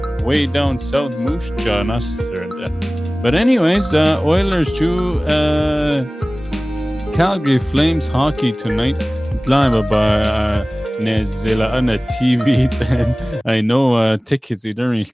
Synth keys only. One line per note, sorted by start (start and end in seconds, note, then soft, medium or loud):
0.00 0.92 A#4 medium
0.95 1.27 C5 medium
1.26 1.58 A#4 medium
1.57 2.01 F4 medium
2.19 3.47 A#4 loud
3.42 4.01 C5 loud
4.04 4.48 A#4 loud
4.66 5.94 G#4 loud
5.90 6.22 A#4 loud
6.21 6.35 G#4 medium
6.52 6.95 D#4 loud
7.06 7.14 G#4 medium
7.13 8.34 G4 loud
8.37 8.63 G#4 loud
8.61 8.69 C5 medium
8.68 9.01 A#4 loud
8.99 9.43 C5 loud
9.61 9.93 D#5 loud
9.92 10.56 D5 loud
10.54 10.86 C5 loud
10.85 11.74 A#4 loud
12.08 12.22 F5 loud
12.39 13.04 D#5 loud
13.01 13.24 D5 loud
13.25 13.33 D5 medium
13.32 13.41 C5 medium